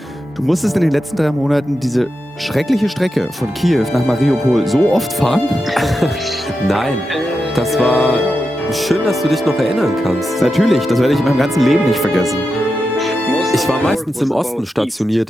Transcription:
0.03 0.61 D2 soft
0.03 2.84 D3 medium
0.63 2.33 D4 soft
0.63 2.33 F4 soft
0.63 2.33 A4 soft
1.25 1.69 D5 soft
1.25 1.69 F5 soft
1.82 3.38 A5 medium
2.36 3.33 D4 soft
2.36 3.33 F4 soft
2.36 3.33 A4 soft
2.89 3.25 D5 soft
3.36 3.80 D2 medium
3.36 3.82 F4 medium
3.36 5.96 A4 medium
3.36 4.69 G5 medium
3.81 4.21 D4 soft
3.81 4.24 E4 medium
3.81 4.21 F4 soft
3.81 4.21 A4 soft
4.25 4.65 D4 soft
4.25 5.97 F4 medium
4.25 4.65 F4 soft
4.25 4.65 A4 medium
4.68 5.09 D4 soft
4.68 5.09 F4 soft
4.68 5.10 A4 soft
4.68 6.00 F5 medium
5.13 5.53 D4 soft
5.13 5.53 F4 soft
5.13 5.53 A4 soft
5.57 5.97 D4 soft
5.57 5.97 F4 soft
5.57 5.97 A4 soft
5.98 6.43 E2 medium
5.98 7.27 G4 medium
5.98 7.31 G4 medium
5.98 6.43 E5 medium
6.44 6.84 C#4 soft
6.44 6.84 G4 medium
6.44 6.84 D5 medium
6.84 7.29 C#5 medium
6.89 7.27 C#4 soft
6.89 7.27 G4 medium
7.27 8.59 F4 medium
7.27 8.59 A4 medium
7.27 8.59 E5 loud
7.32 7.73 D2 medium
7.74 8.13 D4 soft
7.74 8.13 F4 soft
7.74 8.13 A4 soft
8.16 8.55 D4 soft
8.16 8.56 F4 soft
8.16 8.56 A4 soft
8.58 8.99 A1 medium
8.58 11.10 E4 medium
8.58 9.02 A4 medium
8.58 9.85 D5 medium
8.99 9.38 C4 soft
8.99 9.38 E4 medium
8.99 9.42 G4 medium
8.99 9.38 A4 medium
9.40 9.80 C4 medium
9.40 9.80 E4 medium
9.40 9.87 F4 medium
9.40 9.80 A4 medium
9.83 10.22 C4 medium
9.83 10.22 E4 medium
9.83 11.13 E4 medium
9.83 10.22 A4 medium
9.83 11.14 C5 loud
10.25 10.64 C4 medium
10.25 10.63 E4 soft
10.25 10.64 A4 medium
10.67 11.07 C4 medium
10.67 11.07 E4 soft
10.67 11.07 A4 medium
11.11 11.56 B1 medium
11.11 12.54 D4 medium
11.11 12.55 G#4 loud
11.11 11.56 B4 loud
11.56 12.01 D4 medium
11.56 12.02 G#4 medium
11.56 12.09 A4 medium
12.04 12.48 D4 medium
12.04 12.49 G#4 medium
12.04 12.57 G#4 loud
12.51 12.94 A2 medium
12.51 13.95 C4 medium
12.51 12.99 A4 medium
12.55 13.81 A5 loud
12.95 13.34 C4 medium
12.95 13.34 E4 medium
12.95 13.39 E4 medium
12.95 13.35 A4 medium
13.38 13.77 C4 medium
13.38 13.77 E4 medium
13.38 13.82 F4 medium
13.38 13.77 A4 medium
13.80 13.95 G2 medium
13.80 13.95 E4 medium
13.80 13.95 G5 loud

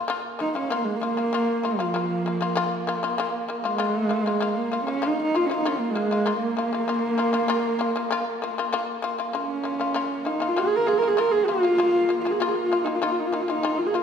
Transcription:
0.07 5.02 A#3 medium
0.07 0.33 A#3 loud
0.07 0.34 F4 loud
0.39 0.51 A#3 medium
0.39 0.54 D#4 medium
0.39 0.52 F4 medium
0.55 0.67 A#3 medium
0.55 0.74 C#4 medium
0.55 0.68 F4 medium
0.70 0.95 A#3 medium
0.70 0.86 A#3 medium
0.70 0.96 F4 medium
0.84 0.98 G#3 medium
0.96 1.02 A#3 medium
1.01 1.13 A#3 medium
1.01 1.67 A#3 medium
1.01 1.14 F4 medium
1.17 1.29 A#3 medium
1.17 1.30 F4 medium
1.33 1.57 A#3 medium
1.33 1.58 F4 medium
1.63 2.87 F3 medium
1.63 1.75 A#3 medium
1.63 1.76 F4 medium
1.79 1.91 A#3 medium
1.79 1.91 F4 medium
1.94 2.18 A#3 medium
1.94 2.19 F4 medium
2.26 2.38 A#3 medium
2.26 2.38 F4 medium
2.41 2.53 A#3 medium
2.41 2.53 F4 medium
2.55 2.80 A#3 loud
2.55 2.81 F4 loud
2.87 2.99 A#3 medium
2.87 3.00 F4 medium
3.03 3.15 A#3 medium
3.03 3.15 F4 medium
3.18 3.42 A#3 loud
3.18 3.43 F4 loud
3.48 3.61 A#3 medium
3.48 3.61 F4 medium
3.64 4.57 G#3 medium
3.64 3.76 A#3 medium
3.64 3.77 F4 medium
3.78 4.03 A#3 medium
3.78 4.04 F4 loud
4.09 4.22 A#3 medium
4.09 4.22 F4 medium
4.26 4.38 A#3 medium
4.26 4.39 F4 medium
4.40 4.65 A#3 medium
4.40 4.66 F4 medium
4.55 4.84 A#3 medium
4.72 4.84 A#3 medium
4.72 4.84 F4 medium
4.84 4.99 A#3 medium
4.84 5.09 C#4 medium
4.84 5.00 F4 medium
5.02 5.27 A#3 medium
5.02 9.95 A#3 medium
5.02 5.27 F4 loud
5.08 5.22 D#4 medium
5.22 5.37 D#4 medium
5.34 5.46 A#3 medium
5.34 5.48 F4 medium
5.34 5.46 F4 medium
5.46 5.61 A#3 medium
5.46 5.56 C#4 medium
5.51 5.62 F4 medium
5.56 5.69 D#4 medium
5.65 5.89 A#3 medium
5.65 5.80 C#4 medium
5.65 5.90 F4 loud
5.79 5.92 A#3 medium
5.91 6.37 G#3 medium
5.95 6.07 A#3 medium
5.95 6.08 F4 medium
6.11 6.23 A#3 medium
6.11 6.23 F4 medium
6.26 6.50 A#3 medium
6.26 6.51 F4 medium
6.37 8.65 A#3 medium
6.57 6.69 A#3 medium
6.57 6.70 F4 medium
6.73 6.84 A#3 medium
6.73 6.85 F4 medium
6.88 7.12 A#3 medium
6.88 7.13 F4 medium
7.18 7.30 A#3 medium
7.18 7.31 F4 medium
7.33 7.45 A#3 medium
7.33 7.46 F4 medium
7.48 7.73 A#3 loud
7.48 7.74 F4 loud
7.79 7.91 A#3 medium
7.79 7.92 F4 medium
7.96 8.07 A#3 medium
7.96 8.08 F4 medium
8.11 8.35 A#3 loud
8.11 8.36 F4 loud
8.42 8.54 A#3 medium
8.42 8.54 F4 medium
8.58 8.69 A#3 medium
8.58 8.70 F4 medium
8.73 8.96 A#3 loud
8.73 8.97 F4 loud
9.02 9.14 A#3 medium
9.02 9.15 F4 medium
9.18 9.30 A#3 medium
9.18 9.31 F4 medium
9.33 9.58 A#3 medium
9.33 10.28 C#4 medium
9.33 9.58 F4 medium
9.64 9.76 A#3 medium
9.64 9.77 F4 medium
9.80 9.91 A#3 medium
9.80 9.92 F4 medium
9.94 10.19 A#3 medium
9.94 14.02 A#3 medium
9.94 10.20 F4 medium
10.25 10.37 A#3 medium
10.25 10.49 D#4 medium
10.25 10.38 F4 medium
10.40 10.52 A#3 medium
10.40 10.53 F4 medium
10.48 10.63 F4 medium
10.56 10.80 A#3 medium
10.56 10.81 F4 medium
10.62 10.77 G#4 medium
10.76 10.88 A#4 medium
10.87 10.99 A#3 medium
10.87 10.99 F4 medium
10.87 10.99 G#4 medium
10.98 11.09 A#4 medium
11.02 11.14 A#3 medium
11.02 11.15 F4 medium
11.08 11.21 G#4 medium
11.17 11.41 A#3 medium
11.17 11.42 F4 medium
11.17 11.33 A#4 medium
11.31 11.47 G#4 medium
11.45 11.60 A#3 medium
11.45 12.22 F4 loud
11.45 11.60 F4 medium
11.63 11.75 A#3 medium
11.63 11.76 F4 medium
11.78 12.03 A#3 medium
11.78 12.03 F4 medium
12.09 12.21 A#3 medium
12.09 12.22 F4 medium
12.23 12.37 A#3 medium
12.23 12.33 F4 medium
12.23 12.38 F4 medium
12.31 12.41 G#4 medium
12.40 12.64 A#3 medium
12.40 12.49 F4 medium
12.40 12.65 F4 medium
12.48 12.57 G#4 medium
12.55 12.86 F4 medium
12.72 12.83 A#3 medium
12.72 12.84 F4 medium
12.84 12.98 A#3 medium
12.84 12.96 D#4 medium
12.84 12.98 F4 medium
12.95 13.04 F4 medium
13.02 13.26 A#3 medium
13.02 13.12 D#4 medium
13.02 13.26 F4 medium
13.11 13.21 F4 medium
13.19 13.28 D#4 medium
13.26 13.36 F4 medium
13.32 13.44 A#3 medium
13.32 13.43 D#4 medium
13.32 13.45 F4 medium
13.41 13.52 F4 medium
13.48 13.60 A#3 medium
13.48 13.80 D#4 medium
13.48 13.60 F4 medium
13.63 13.87 A#3 medium
13.63 13.88 F4 loud
13.78 13.88 F4 medium
13.86 13.96 G#4 medium
13.94 14.02 A#3 medium
13.94 14.02 F4 medium

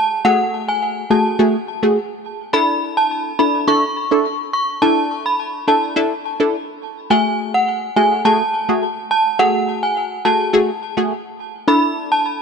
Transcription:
0.25 1.04 A3 medium
0.25 1.04 F#4 medium
0.25 1.04 G#4 loud
0.25 0.37 F#5 medium
0.68 0.80 G#5 medium
1.10 1.37 A3 medium
1.10 1.37 F#4 medium
1.10 1.37 G#4 medium
1.10 1.23 A5 medium
1.39 1.56 A3 loud
1.39 1.56 F#4 medium
1.39 1.56 G#4 loud
1.83 1.98 A3 medium
1.83 1.98 F#4 medium
1.83 1.99 G#4 medium
2.53 3.33 D4 medium
2.53 3.33 E4 medium
2.53 3.33 A4 loud
2.53 2.66 B5 loud
2.97 3.08 A5 medium
3.39 3.66 D4 medium
3.39 3.66 E4 medium
3.39 3.66 A4 medium
3.39 3.51 B5 medium
3.67 3.85 D4 medium
3.67 3.85 E4 medium
3.67 3.85 A4 loud
3.67 4.09 C#6 loud
4.11 4.27 D4 medium
4.11 4.27 E4 medium
4.11 4.27 A4 medium
4.53 4.66 C#6 medium
4.82 5.61 D4 medium
4.82 5.61 E4 medium
4.82 5.62 A4 loud
4.82 4.94 A5 loud
5.26 5.37 B5 medium
5.68 5.94 D4 medium
5.68 5.94 E4 medium
5.68 5.94 A4 medium
5.68 5.80 A5 medium
5.96 6.13 D4 loud
5.96 6.13 E4 medium
5.96 6.14 A4 loud
6.40 6.56 D4 medium
6.40 6.56 E4 medium
6.40 6.56 A4 medium
7.10 7.90 A3 loud
7.10 7.90 F#4 medium
7.10 7.90 G#4 loud
7.10 7.23 G#5 loud
7.54 7.65 F#5 medium
7.96 8.23 A3 medium
7.96 8.23 F#4 medium
7.96 8.23 G#4 medium
7.96 8.09 G#5 medium
8.25 8.42 A3 loud
8.25 8.42 F#4 medium
8.25 8.42 G#4 loud
8.25 8.66 A5 medium
8.69 8.84 A3 medium
8.69 8.84 F#4 medium
8.69 8.85 G#4 medium
9.11 9.23 A5 medium
9.39 10.18 A3 loud
9.39 10.19 F#4 medium
9.39 10.19 G#4 loud
9.39 9.52 F#5 loud
9.83 9.94 G#5 medium
10.25 10.51 A3 medium
10.25 10.52 F#4 medium
10.25 10.52 G#4 medium
10.25 10.37 A5 medium
10.53 10.70 A3 medium
10.53 10.71 F#4 medium
10.53 10.71 G#4 loud
10.97 11.13 A3 medium
10.97 11.13 F#4 medium
10.97 11.13 G#4 medium
11.68 12.41 D4 loud
11.68 12.41 E4 medium
11.68 12.41 A4 loud
11.68 11.80 B5 loud
12.12 12.23 A5 medium

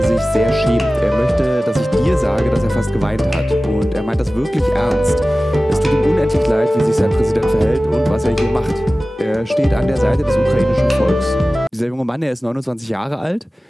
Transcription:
0.00 0.62 G1 medium
0.00 0.19 C5 loud
0.00 0.33 D5 medium
0.00 kick medium
0.00 low conga medium
0.00 shaker medium
0.17 0.82 E5 loud
0.17 high conga soft
0.17 shaker medium
0.35 0.48 A4 medium
0.35 shaker soft
0.48 0.79 G4 medium
0.48 low conga medium
0.66 1.25 C2 medium
0.66 high bongo medium
0.66 shaker medium
0.80 0.97 G4 medium
0.80 1.78 D5 loud
0.80 finger snap medium
0.80 shaker medium
0.98 high conga soft
0.98 shaker soft
1.12 1.28 B4 medium
1.29 1.41 E2 medium
1.29 1.43 G4 medium
1.29 kick medium
1.29 high bongo medium
1.29 high conga soft
1.29 shaker medium
1.43 shaker soft
1.62 1.91 D5 medium
1.62 shaker soft
1.75 2.70 C5 medium
1.75 high conga medium
1.75 low conga medium
1.92 2.04 G1 medium
1.92 2.06 A4 medium
1.92 high bongo soft
1.92 low conga medium
1.92 shaker medium
2.06 2.34 C2 medium
2.06 2.36 G4 medium
2.06 kick loud
2.06 shaker medium
2.24 shaker soft
2.38 2.54 C2 medium
2.38 2.55 G4 medium
2.38 high bongo medium
2.56 3.15 G1 loud
2.56 low conga medium
2.56 shaker medium
2.69 2.86 B4 medium
2.69 high conga soft
2.69 shaker soft
2.87 3.00 G4 medium
2.87 shaker soft
3.02 low conga medium
3.19 3.78 C2 medium
3.19 3.49 D5 medium
3.19 high bongo medium
3.19 shaker medium
3.33 finger snap medium
3.33 shaker soft
3.50 3.63 A4 loud
3.50 shaker soft
3.64 3.94 G4 medium
3.64 high bongo soft
3.64 high conga medium
3.82 kick medium
3.82 low conga medium
3.82 shaker medium
3.95 4.13 G4 medium
3.95 shaker soft
4.13 kick loud
4.13 shaker soft
4.27 4.43 B4 medium
4.27 kick medium
4.27 high conga medium
4.45 4.58 G4 medium
4.45 shaker medium
4.58 4.86 G1 loud
4.58 5.23 B4 loud
4.58 kick loud
4.58 shaker medium
4.76 5.06 D5 medium
4.76 shaker soft
4.90 5.06 G1 medium
4.90 high bongo medium
5.08 5.67 D2 medium
5.08 5.21 A4 loud
5.08 kick medium
5.08 low conga medium
5.08 shaker medium
5.21 5.52 G4 medium
5.21 5.55 D5 loud
5.21 high conga soft
5.21 shaker soft
5.40 shaker soft
5.53 5.70 G4 medium
5.53 9.01 A4 loud
5.53 low conga medium
5.71 6.30 G1 medium
5.71 high bongo medium
5.71 shaker medium
5.85 6.02 B4 medium
5.85 finger snap medium
5.85 shaker soft
6.03 6.16 G4 medium
6.03 high conga soft
6.03 shaker soft
6.34 6.46 B1 medium
6.34 6.64 D5 medium
6.34 kick medium
6.34 high bongo medium
6.34 high conga medium
6.34 shaker medium
6.48 shaker soft
6.66 6.79 A4 medium
6.66 shaker soft
6.79 7.10 G4 medium
6.79 high conga medium
6.79 low conga medium
6.98 7.09 G2 medium
6.98 high bongo medium
6.98 low conga medium
6.98 shaker medium
7.11 7.39 G1 loud
7.11 7.28 G4 medium
7.11 kick loud
7.11 shaker medium
7.30 shaker soft
7.42 7.59 G1 medium
7.42 7.59 B4 medium
7.42 high bongo medium
7.61 8.20 D2 medium
7.61 7.74 G4 medium
7.61 kick medium
7.61 low conga medium
7.61 shaker medium
7.75 high conga soft
7.75 shaker medium
7.92 8.22 D5 medium
7.92 shaker soft
8.06 low conga medium
8.24 8.69 G1 medium
8.24 8.37 A4 loud
8.24 high bongo medium
8.24 shaker medium
8.38 8.68 G4 medium
8.38 finger snap medium
8.38 shaker medium
8.56 shaker soft
8.69 8.89 F1 medium
8.69 8.86 G4 medium
8.69 high bongo medium
8.69 high conga medium
8.87 8.99 D2 medium
8.87 kick medium
8.87 low conga medium
8.87 shaker medium
9.00 9.17 B4 medium
9.00 shaker medium
9.18 9.32 G4 medium
9.18 shaker soft
9.34 high conga medium
9.50 9.64 D5 medium
9.50 shaker medium
9.64 9.92 C2 loud
9.64 11.67 C3 medium
9.64 9.94 G4 medium
9.64 kick loud
9.64 shaker soft
9.82 low conga medium
9.82 shaker soft
9.96 10.11 C2 medium
9.96 11.67 G3 medium
9.96 10.13 G4 medium
9.96 10.08 B4 medium
9.96 shaker medium
10.01 11.67 G4 medium
10.14 10.73 G1 loud
10.14 kick medium
10.14 shaker soft
10.21 11.67 E4 medium
10.21 10.31 D5 medium
10.27 10.44 B4 medium
10.27 10.93 C5 loud
10.27 shaker soft
10.45 10.58 G4 medium
10.45 shaker soft
10.59 low conga medium
10.59 shaker medium
10.77 11.36 C2 medium
10.77 11.07 D5 medium
10.77 shaker soft
10.90 11.00 D5 loud
10.90 finger snap medium
10.90 shaker soft
10.99 11.09 C5 medium
11.08 11.21 A4 medium
11.08 11.54 D5 loud
11.08 low conga medium
11.08 shaker soft
11.22 11.52 G4 medium
11.22 shaker medium
11.40 11.52 E2 medium
11.40 kick loud
11.40 shaker soft
11.54 11.67 G4 medium
11.54 11.67 E5 loud
11.54 shaker soft

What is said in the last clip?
sich sehr schämt. Er möchte, dass ich dir sage, dass er fast geweint hat. Und er meint das wirklich ernst. Es tut ihm unendlich leid, wie sich sein Präsident verhält und was er hier macht. Er steht an der Seite des ukrainischen Volks. Dieser junge Mann, er ist 29 Jahre alt